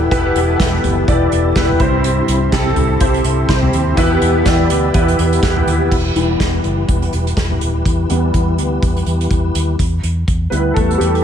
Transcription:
Already playing: B2 E3 B3 E4 G4 A4 B4 D5
0.11 E1 B2 B3 E4 G4 A4 B4, kick, closed hi-hat
0.35 E1, closed hi-hat
0.60 E1 B3 E4 G4 B4, kick, snare, closed hi-hat
0.84 F#1, closed hi-hat, floor tom
1.08 E1 B3 E4 G4 D5, kick, closed hi-hat
1.32 E1, closed hi-hat
1.56 E1 B3 E4 G4 B4, kick, snare, closed hi-hat
1.69 floor tom
1.80 C2 G2 C3 C4 E4 G4 C5, kick, closed hi-hat
2.04 closed hi-hat
2.28 C2, closed hi-hat
2.52 C2 C4 E4 G4 A4, kick, snare, closed hi-hat
2.76 C2, closed hi-hat, floor tom
3.00 C2 C4 E4 G4 C5, kick, closed hi-hat
3.14 closed hi-hat
3.24 C2, closed hi-hat
3.49 C2 C4 E4 G4 C5, kick, snare, closed hi-hat
3.62 floor tom
3.73 D#2, closed hi-hat
3.97 E2 B2 E3 B3 E4 F#4 B4, kick, closed hi-hat
4.03 G4
4.22 E2, closed hi-hat
4.46 E2 B3 E4 G4 D5, kick, snare, closed hi-hat
4.70 D2, closed hi-hat
4.94 E2 B3 E4 G4 B4, kick, closed hi-hat
5.08 closed hi-hat
5.19 E2, closed hi-hat
5.33 closed hi-hat
5.43 E2 B3 E4 G4 B4, kick, snare, closed hi-hat
5.57 floor tom
5.67 D#2, closed hi-hat
5.91 E1 E3 E4 G4 B4, kick, crash
6.15 E1 E3 G3 B3, closed hi-hat
6.40 E1, kick, snare, closed hi-hat
6.64 F#1, closed hi-hat
6.88 E1, kick, closed hi-hat
7.02 closed hi-hat
7.13 E1, closed hi-hat
7.27 closed hi-hat
7.37 E1, kick, snare, closed hi-hat
7.50 floor tom
7.61 D#1, closed hi-hat
7.85 E2, kick, closed hi-hat
8.09 E2 E3 G3 B3, closed hi-hat
8.34 E2, kick, closed hi-hat
8.58 D2, closed hi-hat
8.82 E2, kick, closed hi-hat
8.96 closed hi-hat
9.06 E2, closed hi-hat
9.21 closed hi-hat
9.31 E2, kick, closed hi-hat
9.55 D#2, closed hi-hat
9.79 E2, kick, closed hi-hat
10.03 E2, closed hi-hat
10.28 E2, kick, closed hi-hat
10.50 D2 G3 B3 E4 B4, closed hi-hat
10.74 E2 A3 A4, kick, closed hi-hat
10.91 closed hi-hat
10.98 E2 G3 G4, closed hi-hat
11.15 closed hi-hat

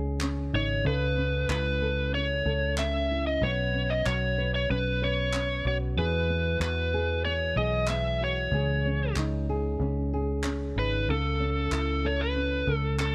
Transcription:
Already playing: C#2 C#3 C#4 D#4 G#4
0.21 C#4, clap
0.53 G#1 D#4 C#5
0.85 C#2 C#3 A4 B4
1.17 C#4
1.49 C#2 E4 B4, clap
1.82 A4
2.14 C#4 C#5
2.45 C#2 A4
2.78 C#4 E5, clap
3.11 E4
3.27 D#5
3.41 B1 B3 B4 C#5
3.74 C#4
3.90 D#5
4.06 B1 F#4 C#5, clap
4.38 B4
4.55 C#5
4.69 B1 C#4 B4
5.02 B4 C#5
5.33 C#4, clap
5.65 B1 F#4 C#5
5.97 E2 E3 G#4 B4
6.30 B3
6.60 E2 F#4 B4, clap
6.94 G#4
7.25 B3 C#5
7.56 B1 G#4 D#5
7.87 B3 E5, clap
8.21 F#4 C#5
8.51 C#2 C#3 G#4
8.85 C#4
9.16 C#2 D#4, clap
9.49 G#4
9.79 C#2 C#4
10.13 G#4
10.44 C#4, clap
10.76 G#1 D#4 B4
11.08 C#2 C#3 A4
11.40 C#4
11.71 C#2 E4 A4, clap
12.05 A4 C#5
12.21 B4
12.36 C#4
12.67 C#2 A4
12.76 A4
12.99 C#4 A4, clap

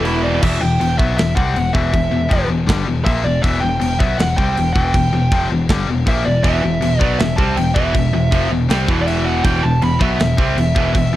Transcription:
Already playing: E1 E2 B2 E3
0.05 E4 E5, crash
0.23 D5
0.42 E1 E2 B2 E3 E5, kick, crash
0.61 E1 E2 B2 G5
0.80 E1 E2 B2, crash
0.98 B1 B2 F#3 B3 E5, kick
1.17 E1 E2 B2 E5, snare, crash
1.35 C2 C3 G3 C4 F#5, kick
1.54 E1 E2 B2, crash
1.73 E1 E2 B2 E3 E5, kick
1.93 E1 E2 B2, kick, crash
2.11 E1 E2 B2
2.29 F1 F2 C3 F3, kick, crash
2.48 E1 E2 B2
2.66 G1 G2 D3 G3, kick, snare, crash
2.86 E1 E2 B2
3.04 A#1 A#2 F3 A#3 E5, kick, crash
3.24 E1 E2 B2 D5
3.42 E1 E2 B2 E3 E5, kick, crash
3.60 E1 E2 B2 G5
3.80 E1 E2 B2, crash
3.99 B1 B2 F#3 B3 E5, kick
4.18 E1 E2 B2 F#5, snare, crash
4.37 C2 C3 G3 C4 G5, kick
4.57 E1 E2 B2, crash
4.73 E1 E2 B2 E3 G5, kick
4.94 E1 E2 B2, kick, crash
5.13 E1 E2 B2
5.32 F1 F2 C3 F3, kick, crash
5.50 E1 E2 B2
5.69 G1 G2 D3 G3, kick, snare, crash
5.88 E1 E2 B2
6.06 A#1 A#2 F3 A#3 E5, kick, crash
6.25 E1 E2 B2 D5
6.43 E1 E2 B2 E3 E5, kick, crash
6.62 E1 E2 B2
6.81 E1 E2 B2, crash
6.99 B1 B2 F#3 B3 D5, kick
7.19 E1 E2 B2 E5, snare, crash
7.36 C2 C3 G3 C4 A5, kick
7.56 E1 E2 B2 G5, crash
7.74 E1 E2 B2 E3 E5, kick
7.94 E1 E2 B2, kick, crash
8.13 E1 E2 B2
8.31 F1 F2 C3 F3, kick, crash
8.50 E1 E2 B2
8.69 C2 C3 G3 C4, snare, crash
8.88 E1 E2 B2 E3, kick
9.02 D5
9.07 E5, crash
9.26 F#5
9.44 E1 E2 B2 E3 G5, kick, crash
9.63 E1 E2 B2 A5
9.82 E1 E2 B2 B5, crash
9.99 B1 B2 F#3 B3 E5, kick
10.19 E1 E2 B2, snare, crash
10.37 C2 C3 G3 C4, kick
10.56 E1 E2 B2, crash
10.75 E1 E2 B2 E3, kick
10.94 E1 E2 B2, kick, crash
11.13 E2

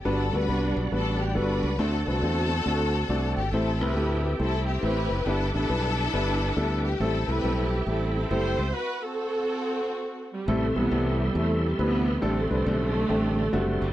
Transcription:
0.05 G1 G2 G3 B3 D4 F#4 A4 B4 D5 F#5 B5
0.32 D2 G3 B3 D4 F#4 A4 B4
0.48 C2 G3 B3 D4 F#4 B4
0.77 B1
0.92 A1 G3 B3 D4 F#4 A4 B4
1.21 G4
1.35 G1 G3 B3 D4 F#4 A4 B4
1.63 C#2
1.78 D2 D3 A3 C4 D4 F#4 A4 C5
2.06 C2 A3 C4 D4 F#4 A4 B4
2.22 E2 A3 C4 D4 F#4 C5
2.66 D2 A3 C4 D4 F#4 A4
3.09 C2 A3 C4 D4 F#4 D5
3.37 G#1 G4
3.52 A1 A2 A3 C4 E4 G4 A4 C5 E5 G5
3.80 C2 A3 C4 E4 G4 A4 B4
3.96 D2 A3 C4 E4 G4 A4
4.39 C2 A3 C4 E4 G4 A4 C5
4.67 G4
4.83 A1 A3 C4 E4 G4 B4 C5
5.10 F#1
5.26 G1 G2 G3 B3 D4 E4 A4 B4 D6
5.54 A1 G3 B3 D4 E4 A4
5.69 B1 G3 B3 D4 E4 B4
6.13 G1 G3 B3 D4 E4 B4
6.56 D2 G3 B3 D4 E4 A4
6.85 G4
7.00 A1 A2 G3 A3 C4 E4 A4
7.28 C2 G3 A3 C4 E4 G4 A4 B4
7.43 B1 G3 A3 C4 E4 A4
7.87 A1 G3 A3 C4 E4 A4
8.15 A4
8.31 F#1 G3 A3 C4 E4 G4 A4 C5
8.58 C#2
8.74 F#4 B4
9.02 C4 F#4 A4
10.33 G3
10.48 A1 A2 C3 E3 G3 A3 C4 E4 A4 E5 C6
10.76 B1 E3 G3 A3 B3 C4 E4 A4
10.91 C2 G3 A3 C4 E4 A4
11.35 E2 C3 E3 G3 A3 C4 E4 A4
11.63 G3
11.79 D2 E3 G3 A3 B3 C4 E4 B4
12.21 A1 A2 D3 G3 A3 C4 D4 A4 D5
12.50 C2 D3 G3 A3 C4 D4 B4
12.66 B1 G3 A3 C4 D4 A4
13.09 A1 G3 A3 C4 D4 G4
13.53 F#1 G3 A3 C4 D4 F#4
13.81 F#1 G3

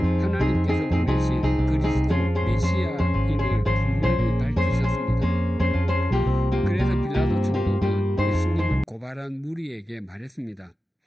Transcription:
Already playing: C4 D#4 G#4
0.02 F2 F3
0.40 C2 C4 D#4 G#4
0.54 F2 C3
0.68 C4 D#4 G#4
0.91 F2 C4 D#4 G#4
1.07 C2 F3 C4 D#4 G#4
1.43 C2 C4 D#4 G#4
1.58 C2 C3
1.83 C4 D#4 G#4
1.95 C2
2.10 F2 F3 C#4 G#4 C5
2.35 C#4 G#4 C5
2.47 G#1
2.62 F2 F3 C#4 G#4 C5
2.98 F2 C#4 G#4 C5
3.14 G#1 F3
3.39 C#4 G#4 C5
3.51 G#1
3.65 G#1 F3 C#4 G#4 C5
4.03 B1 C#4 G#4 C5
4.18 A#1 A#3
4.56 F2 C#4 G#4 C5
4.71 A#1 F3
4.83 C#4 G#4 C5
5.08 A#1
5.21 F2 A#3 C#4 G#4 C5
5.60 F2 C#4 G#4 C5
5.74 F2 F3
5.88 C#4 G#4 C5
6.11 B1 A#3 F4 G4
6.26 C2 C3
6.52 A#3 F4 G4
6.63 G2
6.79 C2 G3 A#3 F4 G4
7.14 C2 A#3 F4 G4
7.30 G2 C3
7.54 A#3 F4 G4
7.66 G2
7.81 G2 G3 A#3 F4 G4
8.17 G2 D#4 G#4 C5
8.32 F2 F3
8.58 D#4 G#4 C5
8.71 C2

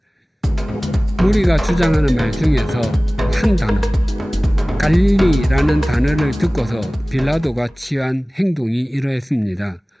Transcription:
0.44 G#3 B3 F#4 G#4, kick, djembe tone, high conga, shaker
0.58 closed hi-hat, djembe slap, muted conga, shaker
0.68 djembe tone, low conga
0.83 G#3 B3 F#4 B4, closed hi-hat, high conga, shaker
0.94 kick, djembe tone, shaker
1.08 muted conga, shaker
1.19 G#1 B3 F#4 G#4, djembe slap, high conga, djembe tone, low conga
1.33 closed hi-hat, shaker
1.44 D#1 G#3, kick, muted conga, djembe tone, shaker
1.58 B3 F#4 G#4, closed hi-hat, djembe slap, shaker
1.69 G#3, cross-stick, high conga, djembe tone
1.83 C#5, cross-stick, closed hi-hat, muted conga, shaker
1.93 G#3, kick, djembe tone, high conga, shaker
2.08 B3 D#4 F#4 G#4 B4, closed hi-hat, shaker
2.19 B4, muted conga, djembe slap, high conga, djembe tone
2.33 D#4, closed hi-hat, shaker
2.43 G#3 B3 F#4 G#4, kick, high conga, djembe tone, shaker
2.57 G#4, closed hi-hat, djembe slap, muted conga, shaker
2.69 G#4, djembe tone, low conga
2.83 G#3 B3 F#4 B4, closed hi-hat, high conga, shaker
2.94 G#3, kick, djembe tone, shaker
3.08 closed hi-hat, muted conga, shaker
3.18 G#1 B3 F#4 G#4 B4, djembe slap, high conga, djembe tone, low conga
3.33 B4, closed hi-hat, shaker
3.44 G#3, kick, cross-stick, muted conga, djembe tone, shaker
3.58 B3 F#4 G#4, closed hi-hat, shaker
3.69 G#1 G#3, cross-stick, djembe tone
3.82 cross-stick, closed hi-hat, muted conga, high conga, shaker
3.94 B1 G#3, kick, djembe tone, shaker
4.08 B3 D#4 F#4 G#4, closed hi-hat, shaker
4.18 muted conga, djembe tone
4.33 F#1 D#4, closed hi-hat, shaker
4.43 A#2 G#3 A#3 F#4 G#4, kick, high conga, djembe tone, shaker
4.58 closed hi-hat, djembe slap, muted conga, shaker
4.68 djembe tone, low conga
4.83 G#3 A#3 F#4 A#4, closed hi-hat, high conga, shaker
4.93 G#3, kick, djembe tone, shaker
5.08 muted conga, shaker
5.18 F#1 A#3 F#4 G#4, djembe slap, djembe tone, high conga, low conga
5.33 closed hi-hat, shaker
5.43 C#2 G#3, kick, muted conga, djembe tone, shaker
5.58 A#3 F#4 G#4, closed hi-hat, djembe slap, shaker
5.68 G#3, cross-stick, djembe tone, high conga
5.82 cross-stick, closed hi-hat, muted conga, shaker
5.94 G#3, kick, high conga, djembe tone, shaker
6.08 A#3 D#4 F#4 G#4, closed hi-hat, shaker
6.18 muted conga, djembe slap, high conga, djembe tone
6.33 D#4, closed hi-hat, shaker
6.43 G#3 A#3 F#4 G#4, kick, high conga, djembe tone, shaker
6.58 closed hi-hat, muted conga, djembe slap, shaker
6.69 djembe tone, low conga
6.82 G#3 A#3 F#4 A#4, closed hi-hat, high conga, shaker
6.94 G#3, kick, djembe tone, shaker
7.08 closed hi-hat, muted conga, shaker
7.19 F#1 A#3 F#4 G#4, djembe slap, high conga, djembe tone, low conga
7.33 closed hi-hat, shaker
7.43 G#3, kick, cross-stick, muted conga, djembe tone, shaker
7.57 A#3 F#4 G#4, closed hi-hat, shaker
7.69 F#1 G#3, cross-stick, djembe tone
7.83 A#3 F#4 G#4, cross-stick, closed hi-hat, muted conga, high conga, shaker
7.94 C#2 G#3 A#3 F#4 G#4, kick, djembe tone, high conga, shaker
8.08 D#4, closed hi-hat, shaker
8.19 muted conga, djembe tone
8.33 F#2 D#4, closed hi-hat, shaker

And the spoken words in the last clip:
무리가 주장하는 말 중에서 한 단어, 갈릴리라는 단어를 듣고서 빌라도가 취한 행동이 이러했습니다.